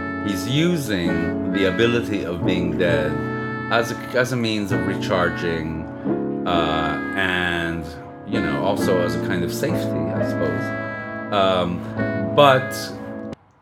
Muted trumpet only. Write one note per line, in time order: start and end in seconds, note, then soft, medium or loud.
0.00 0.58 A4 medium
1.08 1.31 F#4 medium
1.53 1.94 E4 medium
2.89 4.21 A4 medium
4.71 4.94 F#4 medium
5.17 5.58 F#4 medium
6.53 7.85 G#4 medium
8.35 8.58 F4 medium
8.81 9.21 E4 medium
10.17 11.48 E4 medium
11.98 12.21 F#4 medium
12.44 12.85 G#4 medium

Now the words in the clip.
He's using the ability of being dead as a, as a means of recharging uh, and, you know, also as a kind of safety, I suppose. Um, but